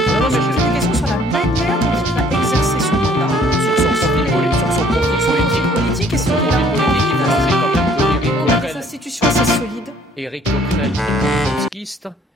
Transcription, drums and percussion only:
0.07 closed hi-hat, shekere
0.20 kick, high conga
0.32 closed hi-hat, low conga, shekere
0.57 kick, closed hi-hat, low conga, shekere
0.69 snare, closed hi-hat
0.81 snare, closed hi-hat, high conga, shekere
0.94 kick, snare, closed hi-hat, high conga
1.06 snare, closed hi-hat, shekere
1.30 open hi-hat, high conga, shekere
1.43 kick, closed hi-hat, high conga
1.56 closed hi-hat, shekere
1.68 snare, closed hi-hat
1.81 kick, snare, closed hi-hat, high conga, shekere
1.93 snare, closed hi-hat
2.05 closed hi-hat, shekere
2.18 kick, snare, high conga
2.31 snare, open hi-hat, low conga, shekere
2.43 low conga
2.54 kick, closed hi-hat, low conga, shekere
2.68 closed hi-hat
2.80 snare, closed hi-hat, high conga, shekere
2.92 kick, snare, high conga
3.04 closed hi-hat, shekere
3.28 open hi-hat, high conga, shekere
3.42 kick, snare, low conga
3.52 closed hi-hat, shekere
3.66 snare
3.78 kick, snare, closed hi-hat, high conga, shekere
3.91 snare, closed hi-hat
4.02 closed hi-hat, shekere
4.15 kick, high conga
4.27 closed hi-hat, low conga, shekere
4.52 kick, closed hi-hat, low conga, shekere
4.65 snare, closed hi-hat
4.78 snare, closed hi-hat, high conga, shekere
4.90 kick, snare, closed hi-hat
5.02 closed hi-hat, shekere
5.27 open hi-hat, high conga, shekere
5.39 kick, closed hi-hat, high conga, low conga
5.52 closed hi-hat, shekere
5.64 closed hi-hat, high conga
5.76 kick, snare, closed hi-hat, high conga, shekere
5.89 snare, closed hi-hat
6.01 closed hi-hat, shekere
6.13 kick, high conga
6.26 snare, closed hi-hat, low conga, shekere
6.40 high conga
6.50 kick, closed hi-hat, low conga, shekere
6.63 closed hi-hat
6.75 snare, closed hi-hat, high conga, shekere
6.87 kick, snare, high conga
6.99 closed hi-hat, shekere
7.24 open hi-hat, high conga, shekere
7.37 kick
7.50 closed hi-hat, shekere
7.74 kick, snare, closed hi-hat, high conga, shekere
7.87 snare, closed hi-hat
7.99 closed hi-hat, shekere
8.12 kick, snare, high conga
8.23 closed hi-hat, low conga, shekere
8.49 kick, snare, high conga, shekere
9.23 kick, snare, high conga, shekere
9.35 kick, snare, high conga, shekere
9.47 kick, snare, high conga, shekere
10.46 kick, crash, low conga, shekere
10.71 kick, closed hi-hat, high conga, shekere
10.83 snare, high conga
10.94 closed hi-hat, shekere
11.20 closed hi-hat, high conga, shekere
11.34 low conga
11.45 closed hi-hat, shekere

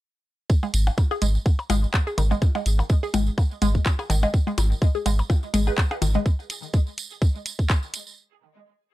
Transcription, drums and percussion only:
0.49 kick, tambourine
0.63 tambourine, percussion blips
0.74 closed hi-hat, tambourine
0.87 tambourine, percussion blips
0.97 kick, tambourine, percussion blips
1.11 tambourine, percussion blips
1.22 closed hi-hat, tambourine
1.35 tambourine
1.46 kick, tambourine, percussion blips
1.59 tambourine, percussion blips
1.70 closed hi-hat, tambourine, percussion blips
1.84 tambourine
1.94 kick, clap, tambourine, percussion blips
2.07 tambourine
2.18 closed hi-hat, tambourine, percussion blips
2.31 tambourine, percussion blips
2.42 kick, tambourine, percussion blips
2.55 tambourine, percussion blips
2.66 closed hi-hat, tambourine
2.79 tambourine, percussion blips
2.89 kick, tambourine
3.04 tambourine
3.14 closed hi-hat, tambourine, percussion blips
3.27 tambourine
3.38 kick, tambourine, percussion blips
3.51 tambourine
3.62 closed hi-hat, tambourine, percussion blips
3.75 kick, tambourine
3.86 kick, clap, tambourine, percussion blips
3.99 tambourine, percussion blips
4.10 closed hi-hat, tambourine, percussion blips
4.23 tambourine, percussion blips
4.34 kick, tambourine
4.47 tambourine, percussion blips
4.58 closed hi-hat, tambourine, percussion blips
4.72 tambourine
4.82 kick, tambourine, percussion blips
4.95 tambourine
5.06 closed hi-hat, tambourine, percussion blips
5.19 tambourine, percussion blips
5.30 kick, tambourine, percussion blips
5.43 tambourine
5.54 closed hi-hat, tambourine
5.67 tambourine, percussion blips
5.78 kick, clap, tambourine, percussion blips
5.91 tambourine, percussion blips
6.02 closed hi-hat, tambourine, percussion blips
6.14 tambourine, percussion blips
6.26 kick, tambourine
6.40 tambourine
6.50 closed hi-hat, tambourine
6.63 tambourine
6.73 kick, tambourine
6.87 tambourine
6.98 closed hi-hat, tambourine
7.10 tambourine
7.22 kick, tambourine
7.35 tambourine
7.46 closed hi-hat, tambourine
7.59 kick, tambourine
7.69 kick, clap, tambourine
7.83 tambourine
7.94 closed hi-hat, tambourine
8.07 tambourine

